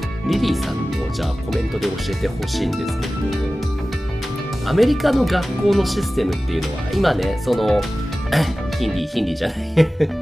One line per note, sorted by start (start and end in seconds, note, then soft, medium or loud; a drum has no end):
0.00 0.26 A1 loud
0.00 2.39 C#3 medium
0.00 2.39 E3 medium
0.00 0.33 E3 medium
0.00 7.19 A3 medium
0.00 0.33 A3 medium
0.00 0.33 C#4 medium
0.00 2.39 E4 medium
0.00 0.17 E4 medium
0.00 0.33 E4 medium
0.00 0.17 A4 medium
0.00 0.33 A4 medium
0.00 0.17 C#5 loud
0.00 2.09 C#6 loud
0.00 kick loud
0.00 closed hi-hat loud
0.18 muted clean electric guitar stroke medium
0.32 0.56 A1 loud
0.32 muted clean electric guitar stroke soft
0.32 closed hi-hat medium
0.32 tambourine soft
0.48 0.68 E3 medium
0.48 0.68 A3 medium
0.48 0.68 C#4 medium
0.48 0.68 E4 medium
0.48 0.59 E4 medium
0.48 0.69 F#4 medium
0.48 0.59 A4 medium
0.48 0.58 C#5 medium
0.48 kick loud
0.63 0.86 A2 loud
0.63 clap loud
0.63 closed hi-hat medium
0.63 tambourine medium
0.78 1.59 E3 medium
0.78 1.59 A3 medium
0.78 1.59 C#4 medium
0.78 1.59 E4 medium
0.78 1.59 A4 loud
0.78 muted clean electric guitar stroke medium
0.92 1.07 E4 medium
0.92 1.07 A4 loud
0.92 1.07 C#5 loud
0.92 kick medium
0.92 closed hi-hat medium
0.92 tambourine medium
1.08 1.20 A1 medium
1.08 muted clean electric guitar stroke soft
1.23 muted clean electric guitar stroke soft
1.23 kick loud
1.23 closed hi-hat loud
1.23 tambourine soft
1.38 muted clean electric guitar stroke soft
1.52 1.76 A1 medium
1.52 1.67 E4 medium
1.52 1.67 A4 loud
1.52 1.67 C#5 medium
1.52 kick loud
1.52 closed hi-hat medium
1.52 tambourine medium
1.68 1.79 E4 soft
1.68 1.79 A4 medium
1.68 1.78 C#5 medium
1.83 muted clean electric guitar stroke soft
1.83 clap loud
1.83 closed hi-hat medium
1.83 tambourine medium
1.98 2.10 F#1 loud
1.98 2.11 E4 medium
1.98 2.11 A4 medium
1.98 2.11 C#5 medium
2.12 2.25 A1 loud
2.12 2.24 E4 medium
2.12 2.24 A4 medium
2.12 2.24 C#5 medium
2.12 kick loud
2.12 open hi-hat medium
2.12 tambourine soft
2.29 2.40 A#1 medium
2.29 muted clean electric guitar stroke soft
2.42 2.66 B1 loud
2.42 7.19 D3 medium
2.42 2.84 A3 medium
2.42 7.19 B3 medium
2.42 2.84 B3 medium
2.42 2.84 D4 medium
2.42 2.56 F#4 medium
2.42 7.19 F#4 medium
2.42 2.84 F#4 medium
2.42 2.57 A4 medium
2.42 2.84 A4 medium
2.42 2.57 D5 loud
2.42 2.56 A5 loud
2.42 kick loud
2.42 closed hi-hat loud
2.42 tambourine soft
2.58 muted clean electric guitar stroke medium
2.72 3.35 E6 loud
2.72 muted clean electric guitar stroke soft
2.72 closed hi-hat medium
2.72 tambourine soft
2.88 3.00 B2 loud
2.88 2.99 F#4 medium
2.88 2.99 A4 medium
2.88 2.98 D5 medium
2.88 kick loud
3.02 3.26 B1 medium
3.02 3.23 A3 medium
3.02 3.24 B3 medium
3.02 3.24 D4 medium
3.02 3.24 F#4 medium
3.02 3.24 A4 medium
3.02 clap loud
3.02 closed hi-hat medium
3.02 tambourine medium
3.18 muted clean electric guitar stroke medium
3.32 3.56 D2 loud
3.32 4.14 A3 medium
3.32 4.14 B3 medium
3.32 4.14 D4 medium
3.32 3.47 F#4 medium
3.32 4.14 F#4 medium
3.32 4.14 A4 medium
3.32 3.47 A4 loud
3.32 3.47 D5 loud
3.32 3.93 D6 loud
3.32 kick medium
3.32 closed hi-hat medium
3.32 tambourine medium
3.48 muted clean electric guitar stroke medium
3.63 muted clean electric guitar stroke soft
3.63 kick loud
3.63 closed hi-hat loud
3.63 tambourine soft
3.79 3.90 B1 loud
3.79 muted clean electric guitar stroke medium
3.92 4.07 F#4 medium
3.92 4.07 A4 loud
3.92 4.07 D5 medium
3.92 kick loud
3.92 closed hi-hat medium
3.92 tambourine medium
4.08 4.20 A1 loud
4.08 4.19 F#4 medium
4.08 4.19 A4 medium
4.08 4.18 D5 medium
4.23 4.79 D6 loud
4.23 muted clean electric guitar stroke soft
4.23 clap loud
4.23 closed hi-hat loud
4.23 tambourine loud
4.38 4.51 F#4 medium
4.38 4.51 A4 medium
4.38 4.51 D5 loud
4.52 4.76 A#1 loud
4.52 4.64 F#4 medium
4.52 4.64 A4 medium
4.52 4.64 D5 medium
4.52 open hi-hat medium
4.52 tambourine soft
4.68 muted clean electric guitar stroke medium
4.82 5.06 B1 loud
4.82 5.13 A3 medium
4.82 5.13 B3 medium
4.82 5.13 D4 medium
4.82 4.97 F#4 loud
4.82 5.13 F#4 medium
4.82 4.97 A4 loud
4.82 5.13 A4 medium
4.82 4.97 D5 loud
4.82 6.89 D6 loud
4.82 kick loud
4.82 closed hi-hat loud
4.82 tambourine soft
4.98 muted clean electric guitar stroke soft
5.13 5.36 B1 loud
5.13 muted clean electric guitar stroke soft
5.13 closed hi-hat medium
5.13 tambourine soft
5.28 5.48 A3 medium
5.28 5.48 B3 medium
5.28 5.48 D4 medium
5.28 5.48 F#4 medium
5.28 5.39 F#4 medium
5.28 5.39 A4 medium
5.28 5.48 B4 medium
5.28 5.38 D5 medium
5.28 kick loud
5.43 5.66 B2 loud
5.43 clap loud
5.43 closed hi-hat medium
5.43 tambourine medium
5.58 6.39 A3 medium
5.58 6.39 B3 medium
5.58 6.39 D4 medium
5.58 6.39 F#4 medium
5.58 6.39 B4 loud
5.58 muted clean electric guitar stroke medium
5.72 5.87 F#4 medium
5.72 5.87 A4 loud
5.72 5.87 D5 medium
5.72 kick medium
5.72 closed hi-hat medium
5.72 tambourine medium
5.88 6.00 B1 loud
5.88 muted clean electric guitar stroke soft
6.02 muted clean electric guitar stroke soft
6.02 kick loud
6.02 closed hi-hat loud
6.02 tambourine soft
6.18 muted clean electric guitar stroke medium
6.32 6.56 B1 loud
6.32 6.47 F#4 medium
6.32 6.47 A4 loud
6.32 6.47 D5 loud
6.32 kick loud
6.32 closed hi-hat medium
6.32 tambourine medium
6.48 6.59 F#4 medium
6.48 6.59 A4 medium
6.48 6.58 D5 medium
6.63 muted clean electric guitar stroke soft
6.63 clap loud
6.63 closed hi-hat loud
6.63 tambourine loud
6.78 6.90 A1 loud
6.78 6.91 F#4 medium
6.78 6.91 A4 medium
6.78 6.91 D5 medium
6.92 7.05 G1 loud
6.92 7.04 F#4 medium
6.92 7.04 A4 medium
6.92 7.04 D5 medium
6.92 kick medium
6.92 open hi-hat medium
6.92 tambourine soft
7.08 7.20 G#1 loud
7.08 muted clean electric guitar stroke medium
7.22 7.46 A1 loud
7.22 9.00 C#3 medium
7.22 7.64 E3 medium
7.22 9.00 E3 medium
7.22 7.64 A3 medium
7.22 9.00 A3 medium
7.22 7.64 C#4 medium
7.22 7.37 E4 medium
7.22 9.00 E4 loud
7.22 7.64 E4 medium
7.22 7.64 A4 medium
7.22 7.37 A4 medium
7.22 7.37 C#5 loud
7.22 7.54 A5 loud
7.22 kick loud
7.22 closed hi-hat loud
7.22 tambourine soft
7.38 muted clean electric guitar stroke soft
7.52 8.14 E6 loud
7.52 muted clean electric guitar stroke soft
7.52 closed hi-hat medium
7.68 7.80 A2 loud
7.68 7.79 E4 medium
7.68 7.79 A4 medium
7.68 7.78 C#5 medium
7.68 kick loud
7.83 8.06 A1 medium
7.83 8.04 E3 medium
7.83 8.04 A3 medium
7.83 8.04 C#4 medium
7.83 8.04 E4 medium
7.83 8.04 A4 medium
7.83 clap loud
7.83 closed hi-hat medium
7.83 tambourine medium
7.98 muted clean electric guitar stroke soft
8.12 8.36 C#2 medium
8.12 8.94 E3 medium
8.12 8.94 A3 medium
8.12 8.94 C#4 medium
8.12 8.27 E4 medium
8.12 8.94 E4 medium
8.12 8.27 A4 medium
8.12 8.94 A4 medium
8.12 8.27 C#5 medium
8.12 8.73 D6 loud
8.12 kick medium
8.12 closed hi-hat medium
8.12 tambourine medium
8.28 muted clean electric guitar stroke medium
8.42 muted clean electric guitar stroke soft
8.42 kick loud
8.42 closed hi-hat loud
8.42 tambourine soft
8.58 8.70 B1 loud
8.58 muted clean electric guitar stroke medium
8.72 8.87 E4 medium
8.72 8.87 A4 medium
8.72 8.87 C#5 loud
8.72 kick loud
8.72 closed hi-hat medium
8.72 tambourine medium
8.88 9.00 A1 medium
8.88 8.99 E4 medium
8.88 8.98 A4 medium
8.88 8.98 C#5 medium